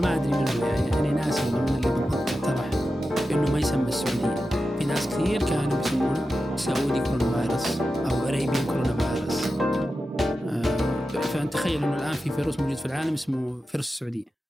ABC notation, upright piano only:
X:1
M:4/4
L:1/16
Q:"Swing" 1/4=134
K:Cdor
V:1 name="Upright piano"
[CDEGB] z [CDEGc]2 z [CDEGB]2 z [CDEGB]2 z [CDEGA] z [CDEGA]2 z | [B,CEFB] z [B,CEFG]2 z [B,CEFc]2 z [A,CEFG]2 z [A,CEFA] z [A,CEFA]2 z | [B,CDFG] z [B,CDFA]2 z [B,CDFG]2 z [_A,B,DF_A]2 z [A,B,DFB] z [A,B,DFA]2 z | [B,CEFG] z [B,CEFG]2 z [B,CEFG]2 z [B,CEFA]2 z [B,CEFG] z [B,CEFG]2 z |
[B,CD=EA] z [B,CDEG]2 z [B,CDEG]2 z [B,CDEG]2 z [B,CDEA] z [B,CDEA]2 z | [B,CEFB] z [B,CEFA]2 z [B,CEFc]2 z3 [A,DEFG]2 z2 [A,DEFA]2 | [B,CD=EA]2 z [B,CDEB]2 z [B,CDEc]2 z [B,CDEG]2 z2 [B,CDEA]2 z | [B,CEFB]2 z [B,CEFB]2 z [B,CEFc]2 z [A,DEFG]2 z [df]2 [Ac]2 |]
V:2 name="Upright piano" clef=bass
C,6 z8 z2 | z16 | B,,6 z2 B,,6 z2 | B,,6 z8 z2 |
C,6 z8 z2 | z16 | C,6 z8 z2 | z16 |]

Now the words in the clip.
ما أدري من هو اللي يعني ناسي والله من اللي بالضبط اقترح إنه ما يسمى السعودية. في ناس كثير كانوا بيسمونه سعودي كورونا فيروس أو أريبيان كورونا فيروس. آه، فأنت تخيل إنه الآن في فيروس موجود في العالم اسمه فيروس السعودية.